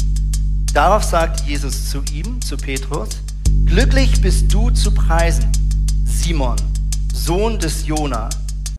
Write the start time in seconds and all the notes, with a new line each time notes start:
Already playing: G1
0.16 closed hi-hat
0.34 closed hi-hat
0.68 closed hi-hat
1.03 closed hi-hat
1.20 closed hi-hat
1.38 closed hi-hat
1.55 closed hi-hat
1.72 closed hi-hat
2.07 closed hi-hat
2.24 closed hi-hat
2.42 closed hi-hat
2.59 closed hi-hat
2.76 closed hi-hat
2.94 closed hi-hat
3.11 closed hi-hat
3.28 closed hi-hat
3.46 G1, closed hi-hat
3.80 closed hi-hat
3.98 closed hi-hat
4.15 closed hi-hat
4.33 closed hi-hat
4.50 closed hi-hat
4.84 closed hi-hat
5.19 closed hi-hat
5.41 closed hi-hat
5.54 closed hi-hat
5.71 closed hi-hat
5.88 closed hi-hat
6.23 closed hi-hat
6.58 closed hi-hat
6.75 closed hi-hat
6.92 closed hi-hat
7.10 closed hi-hat
7.27 closed hi-hat
7.62 closed hi-hat
7.79 closed hi-hat
7.97 closed hi-hat
8.14 closed hi-hat
8.31 closed hi-hat
8.49 closed hi-hat
8.66 closed hi-hat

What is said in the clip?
Darauf sagte Jesus zu ihm, zu Petrus, Glücklich bist du zu preisen, Simon, Sohn des Jona.